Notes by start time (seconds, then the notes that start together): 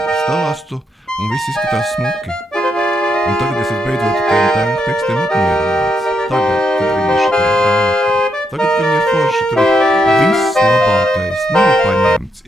Already playing: A#4
0.07 D#5 G5 A#5
1.08 C6
1.31 A#5
1.55 D#5 G#5
1.67 G5
1.79 G#5
2.04 G#5
2.15 D#5
2.29 F5
2.52 F4 G#4 D5
2.64 C5
2.77 D5
3.02 D5
3.14 D#5
3.27 F5
3.51 F4 D5
3.55 G#4
4.02 F5
4.14 D#5
4.27 A#4 D#5 G5
4.66 D#5
4.77 D5
5.02 C5
5.16 D5
5.29 G4 A#4 D#5
6.06 D#5
6.18 D5
6.31 D#4 G4 C5
6.81 A#4
7.08 C5
7.32 G#4 C5 F5
8.33 D5
8.58 A#4 D#5
8.82 D5
9.07 C5
9.32 A#4
9.56 E4 G4 C5
9.80 D5
10.07 E5
10.32 F5
10.55 C5 D#5 G5
10.81 F5
11.05 C5
11.31 D#5
11.54 A#4 C5 G5
11.79 F5
12.04 D#5